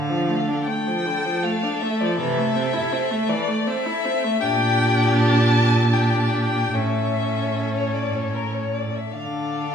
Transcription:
Already playing: D3 A4 F5
0.09 F3
0.28 A3
0.48 D4
0.66 A3 G5
0.87 F3
1.06 D3
1.25 F3
1.43 A3 F5
1.63 D4
1.80 A3 E5
2.00 F3 D5
2.18 C3 E3 E5
2.38 A3
2.55 C4
2.73 E4
2.93 C4
3.11 A3
3.29 E3 D5
3.48 A3
3.67 C4 E5
3.86 E4
4.05 C4
4.24 A3
4.41 A#2 D4 G4 G5
5.16 A5
5.93 D4 G4 G5
6.02 A5
6.10 G5
6.20 A5
6.29 G5
6.34 A5
6.43 G5
6.73 A2 C#4 A4 E5
7.74 C#5
7.94 D5
8.16 C#5
8.35 A#4
8.54 C#5
8.74 D5
8.96 E5
9.11 D3 D4 A4 F5

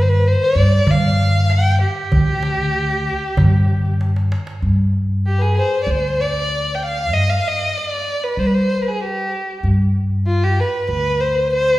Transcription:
Already playing: G2
0.02 C5
0.09 B4, darbuka ka
0.25 C5, darbuka ka
0.40 D5, darbuka ka
0.55 G2
0.86 G2 F5, darbuka dum
1.50 G5, darbuka tek
1.82 G4
2.12 D2, darbuka dum
2.43 darbuka tek
2.59 darbuka ka
2.90 darbuka ka
3.06 darbuka ka
3.37 G2, darbuka dum
3.70 darbuka ka
3.86 darbuka ka
4.01 darbuka tek
4.16 darbuka ka
4.32 darbuka tek
4.47 darbuka ka
4.62 G2
5.26 G4
5.38 G#4 B4
5.58 C5
5.83 D2 D5
5.91 C5
6.20 D5
6.75 G5
6.83 F5
7.12 G2 D#5
7.30 F5
7.47 D#5
7.77 D5
8.24 B4
8.37 G3 C5
8.46 B4
8.54 C5
8.82 B4
8.88 G#4
9.03 G4
9.63 G2
10.26 F4
10.44 G4
10.60 B4
10.89 D2 B4
11.20 C5
11.54 C5

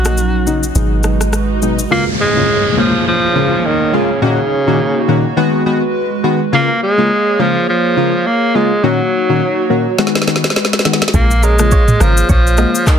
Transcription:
Already playing: A#1 F#3 C#4 D#4 F#4, swell
0.05 C#3 F#3 A#3 D#4, cross-stick, shaker
0.18 shaker
0.46 C#3 F#3 A#3 D#4, shaker
0.63 shaker
0.75 G#1 B2 F#3 G#3 D#4 F#4 B4, shaker
1.03 B2 F#3 G#3 D#4, cross-stick, shaker
1.21 cross-stick, shaker
1.33 cross-stick, shaker
1.62 B2 F#3 G#3 D#4, shaker
1.79 shaker
1.90 C#3 G#3 A#3 F4 G#4 C#5, downlifter
2.21 G#3
2.36 C#3 G#3 A#3 F4
2.77 C#3 F3 G#3 A#3 F4
3.08 F3
3.35 C#3 G#3 A#3 F4
3.66 D#3
3.93 C#3 G#3 A#3 F4
4.21 A#2 C#3 D#3 A#3 C#4 D#4 F#4
4.67 A#2 D#3 A#3 C#4 F#4
5.08 A#2 D#3 A#3 C#4 F#4
5.37 D#3 G#3 B3 F#4 B4
5.66 D#3 G#3 B3 F#4
6.24 D#3 G#3 B3 F#4
6.52 C#3 G#3 A#3 F4 G#4 C#5
6.83 G#3
6.98 C#3 G#3 A#3 F4
7.39 C#3 F3 G#3 A#3 F4
7.69 F3
7.96 C#3 G#3 A#3 F4
8.27 A#3
8.54 C#3 G#3 A#3 F4
8.83 A#2 D#3 F#3 A#3 C#4 D#4 F#4 C#5
9.29 A#2 D#3 A#3 C#4 F#4
9.70 A#2 D#3 A#3 C#4 F#4
9.98 D#3 G#3 B3 F#4 B4, snare
10.07 snare
10.15 snare
10.22 snare
10.27 D#3 G#3 B3 F#4, snare
10.36 snare
10.44 snare
10.50 snare
10.56 snare
10.65 snare
10.73 snare
10.79 snare
10.85 D#3 G#3 B3 F#4, snare
10.93 snare
11.02 snare
11.08 snare
11.13 A#1 C#3 G#3 A#3 C#4 F4 G#4 C#5, kick, shaker
11.31 shaker
11.43 G#3 C#4 A#4, shaker
11.59 C#3 G#3 A#3 F4, cross-stick, shaker
11.71 F4 C#5, kick, shaker
11.88 mid tom, shaker
12.00 G#1 C#3 F3 G#3 A#3 C#4 F4 A#4, cross-stick, shaker
12.17 shaker
12.29 A#1 F3 F4 C#5, kick, shaker
12.47 shaker
12.57 C#3 G#3 A#3 F4 F#4 D#5, cross-stick, shaker
12.75 shaker
12.87 D#3, kick, cross-stick, clap, shaker

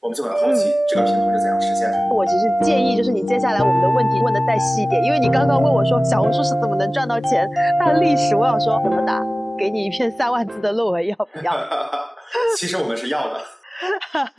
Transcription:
0.31 D5
0.95 G3 D4 F4 A#4 F5
1.93 G5
2.27 F5
2.60 G3 D4 F4 A#4
3.28 G5
3.59 C3 C4 E4 A#4 A5
4.57 G5
4.90 F5
5.23 C3 E3 C4 A#4
5.56 E5
6.22 D3 D4 F4 C5 F5
7.24 G5
7.56 F5
7.86 D3 D4 F4 C5
8.71 G5
8.84 A3 E4 G4 B4
8.92 C5
10.47 A3 E4 G4 C5

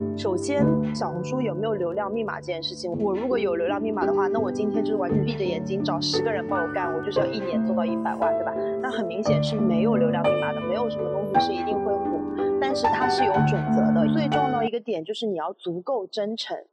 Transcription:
Already playing: C2 G2 A3 E4 A4
0.25 E4
0.58 D2 A3 D4 F#4 B4
2.93 E2
3.31 G3
3.68 D4
4.02 G3 G4
4.37 B2
4.74 D4
5.09 D2 A4
5.45 F#3
5.80 D4
6.13 F#4 A4
6.49 D4 F#5 D6
6.55 F#6
6.83 F#4
7.16 C2 C5
7.52 A3
7.87 E4
8.22 A4 E5
8.56 G4
8.92 A4
9.25 D2 D5
9.58 A3
9.92 B3
10.24 A4 D5
10.61 B4
10.99 A4
11.34 E2 G5
11.71 G3
12.05 D4
12.38 G4
12.70 D5
12.84 A5
13.01 G4 F#5
13.18 G5
13.34 D2 F#5
13.67 A3
14.01 D4
14.32 A4 F#5

